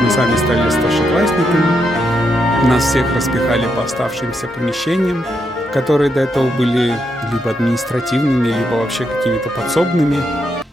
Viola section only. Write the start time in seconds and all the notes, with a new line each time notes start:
0.06 G#3
0.32 F#3
1.42 F3
1.97 F3
4.18 F4
4.72 F4
5.82 F4
6.36 F4
7.45 F4
7.99 F4
9.08 F#4
9.61 F4
10.15 D4